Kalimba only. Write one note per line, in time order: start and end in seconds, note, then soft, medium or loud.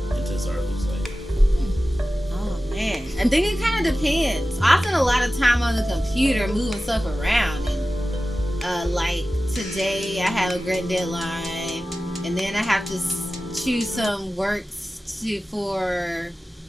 0.11 0.55 D5 loud
0.57 1.02 B4 medium
1.06 1.28 A4 medium
1.29 1.96 G4 medium
1.99 2.44 D5 loud
2.47 2.69 C5 medium
2.71 2.93 G4 medium
2.94 3.38 A4 medium
3.89 4.33 C5 loud
4.36 4.80 B4 medium
4.83 5.06 A4 medium
5.06 5.29 C5 medium
5.78 6.22 E5 loud
6.26 6.48 D5 medium
6.49 6.71 A4 medium
6.73 7.17 B4 medium
7.67 8.11 D5 loud
8.13 8.58 B4 medium
8.62 8.84 A4 medium
8.85 9.52 G4 medium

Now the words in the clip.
Intisar looks like. Oh man, I think it kind of depends. I spend a lot of time on the computer moving stuff around, and uh, like today I have a grant deadline, and then I have to choose some works to for